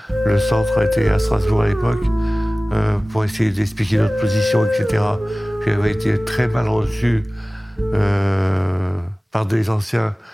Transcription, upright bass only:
0.09 A1
1.05 A1
2.02 A1
2.98 A1
3.94 A1
4.90 A1
5.86 A1
6.82 A1
7.78 A1

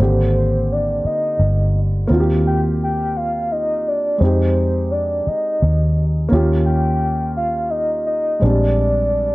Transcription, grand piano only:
Already playing: A#3
0.00 D3 C4 G4
2.07 A#3 C4 F4
2.14 F#4
2.20 G4
4.18 G#3 C4 D#4
4.24 G4
6.28 A#3 C#4
6.33 F4 G4
8.39 G#3 C4 D4
8.45 G3

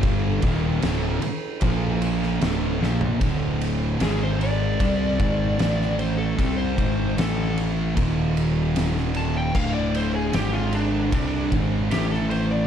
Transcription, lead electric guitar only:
4.03 G#4
4.23 C5
4.39 D5
5.99 C5
6.18 A4
6.58 C5
7.19 A4
9.17 A5
9.37 G5
9.55 F5
9.74 D5
9.95 C5
10.15 G#4
10.34 G4
10.54 F4
10.75 D4
11.14 D4
11.91 G4
12.11 A4
12.30 C5
12.51 D5

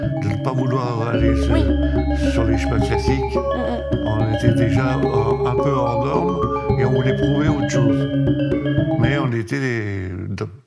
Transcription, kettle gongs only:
Already playing: C#4
0.03 C#3
0.58 D4
1.14 C#4
1.19 C#2
1.69 D4
2.81 D4
3.36 C#5
3.92 D4
4.47 C#3
5.04 D4
5.59 C#5
6.14 D4
6.69 C#3
7.22 D4
7.75 C#4
8.27 D4
8.78 C#3

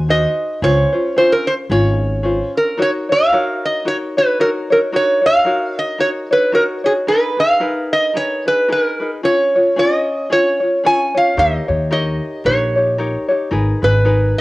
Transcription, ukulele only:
0.09 D#4 F#4 G#4 C5
0.62 C#4 F4 G#4 C5
0.92 C#4 F4 C5
1.16 C#4 F4 G#4 C5
1.71 C#4 F4 G#4
2.23 C#4 F4 G#4 C5
2.77 D#4 F#4 A#4 C#5
3.09 D#4 F#4 C#5
3.32 D#4 F#4 A#4 C#5
3.85 D#4 F#4 A#4 C#5
4.17 D#4 F#4 C#5
4.40 D#4 F#4 A#4 C#5
4.70 D#4 F#4 C#5
4.92 D#4 F#4 A#4 C#5
5.22 D#4 F#4 C#5
5.45 D#4 F#4 A#4 C#5
5.98 D#4 F#4 A#4 C#5
6.31 D#4 F#4 C#5
6.52 D#4 F#4 A#4 C#5
6.84 D#4 F#4 C#5
7.07 D#4 G#4 A#4 B4
7.37 D#4 G#4 B4
7.60 D#4 G#4 A#4 B4
8.14 D#4 G#4 A#4 B4
8.46 D#4 G#4 B4
8.68 D#4 G#4 A#4 B4
9.00 D#4 G#4 B4
9.23 C#4 F4 G#4 C#5
9.55 C#4 F4 C#5
9.76 C#4 F4 G#4 C#5
10.30 C#4 F4 G#4 C#5
10.60 C#4 F4 C#5
10.84 C#4 F4 G#4 C#5
11.14 C#4 F4 C#5
11.37 D#4 G4 A#4 C#5
11.68 D#4 G4 C#5
11.91 D#4 G4 A#4 C#5
12.45 D#4 G4 A#4 C#5
12.76 D#4 G4 C#5
12.98 D#4 G4 A#4 C#5
13.29 D#4 G4 C#5
13.51 D#4 G#4 A#4 B4
13.82 D#4 G#4 B4
14.05 D#4 G#4 A#4 B4

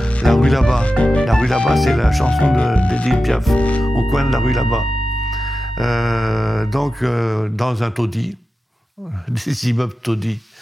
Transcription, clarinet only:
Already playing: A#4
0.62 D5
0.80 C5
1.16 D5
1.33 A5
1.51 G5
1.86 F5
2.04 F#5
3.47 A#5

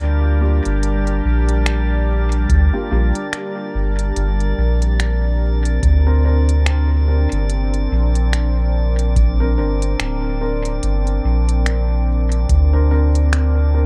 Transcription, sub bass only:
Already playing: D2
0.65 G1
1.25 A#1
2.49 D2
2.91 A#1
3.75 G1
4.16 G1
4.58 A#1
5.83 D2
7.32 G1
7.91 A#1
9.58 G1
10.00 D1
10.83 G1
11.24 A#1
12.49 D2

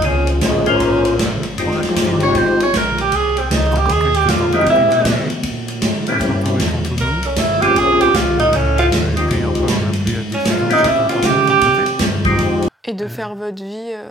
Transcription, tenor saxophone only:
0.05 C#4
0.31 F3
0.45 G#3
0.68 C#4
2.23 C#5
2.37 C5
2.63 C#5
2.77 A#4
3.01 G4
3.15 G#4
3.39 C4
3.53 D#4
3.78 G4
3.91 G#4
4.16 G4
4.29 F4
4.55 D#4
4.70 E4
7.01 A#4
7.26 C#4
7.39 E4
7.61 G4
7.78 G#4
8.01 G4
8.16 F4
8.39 D#4
8.55 C#4
8.79 F4
10.34 C#4
10.50 F4
10.73 D#4
10.88 E4
11.09 F4
11.26 G4
11.49 G4

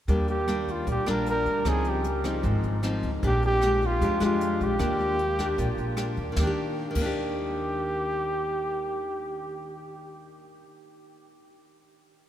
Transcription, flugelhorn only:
0.09 G4
0.30 G4
0.71 F4
0.91 G4
1.10 A#4
1.30 A#4
1.69 G#4
1.89 G4
3.27 G4
3.46 G4
3.86 F4
4.24 F4
4.64 G4
6.39 G4
6.98 G4

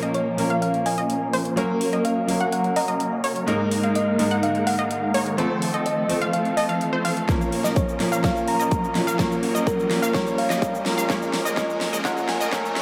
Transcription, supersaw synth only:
0.02 F3 A#3 C#4 A#4 D#5
0.50 F3 A#3 C#4 A#4 F5
0.86 F3 A#3 C#4 A#4 D#5
0.98 F3 A#3 C#4 A#4 D#5
1.33 F3 A#3 C#4 A#4 C5
1.57 F#3 A#3 C#4 A#4 C#5
1.93 F#3 A#3 C#4 A#4 D#5
2.41 F#3 A#3 C#4 A#4 F#5
2.76 F#3 A#3 C#4 A#4 D#5
2.88 F#3 A#3 C#4 A#4 D#5
3.24 F#3 A#3 C#4 A#4 C#5
3.48 G#3 A#3 D#4 A#4 D#5
3.83 G#3 A#3 D#4 A#4 F5
4.31 G#3 A#3 D#4 A#4 F#5
4.67 G#3 A#3 D#4 A#4 F5
4.79 G#3 A#3 D#4 A#4 F5
5.14 G#3 A#3 D#4 A#4 C#5
5.38 F3 A3 C4 A4 C5
5.74 F3 A3 C4 A4 D#5
6.21 F3 A3 C4 A4 F5
6.57 F3 A3 C4 A4 D#5
6.69 F3 A3 C4 A4 F5
6.93 F3 A3 C4 A4 C5
7.05 F3 A3 C4 A4 F5
7.29 F3 A#3 C#4 A#4 C#5
7.64 F3 A#3 C#4 A#4 D#5
8.12 F3 A#3 C#4 A#4 F5
8.24 F3 A#3 C#4 A#4 C#5
8.60 F3 A#3 C#4 A#4 D#5
9.07 F3 A#3 C#4 A#4 F5
9.19 F3 A#3 C#4 A#4 C#5
9.55 F3 A#3 C#4 A#4 D#5
10.02 F3 A#3 C#4 A#4 F5
10.14 F3 A#3 C#4 A#4 C#5
10.50 F3 A#3 C#4 A#4 D#5
10.98 F3 A#3 C#4 A#4 F5
11.09 F3 A#3 C#4 A#4 C#5
11.45 F3 A#3 C#4 A#4 D#5
11.57 F3 A#3 C#4 A#4
11.93 F3 A#3 C#4 A#4 D#5
12.05 F3 A#3 C#4 A#4 C#5
12.41 F3 A#3 C#4 A#4 D#5
12.52 F3 A#3 C#4

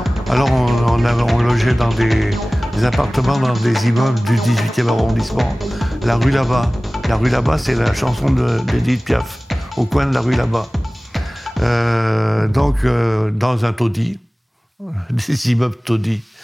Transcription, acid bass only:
0.06 G#3
0.16 A3
0.26 F#3
0.37 A3
0.47 B3
0.57 G#3
0.67 G#3
0.78 A3
0.98 D#4
1.08 F#3
1.19 G#3
1.29 G#3
1.39 F#3
1.60 F#3
1.70 G#3
1.80 A3
1.91 F#3
2.01 A3
2.11 B3
2.21 G#3
2.32 G#3
2.42 A3
2.63 D#4
2.73 F#3
2.83 G#3
2.93 G#3
3.04 F#3
3.24 F#3
3.35 G#3
3.45 A3
3.55 F#3
3.65 A3
3.76 B3
3.86 G#3
3.96 G#3
4.06 A3
4.27 D#4
4.37 G#3
4.48 D#4
4.58 G#3
4.68 A3
4.89 D#4
4.99 G#3
5.09 A3
5.20 F#3
5.30 A3
5.40 B3
5.50 G#3
5.61 G#3
5.71 A3
5.91 D#4
6.02 F#3
6.12 G#3
6.22 G#3
6.32 F#3
6.53 F#3

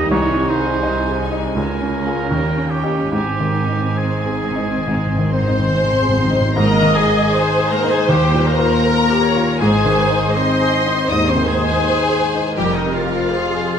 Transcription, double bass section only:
Already playing: D#2
0.12 C2
1.57 C#2
2.32 D#2
3.13 G#1
6.58 G#1
8.10 D#2
9.61 G#1
11.11 D#2
12.58 F1

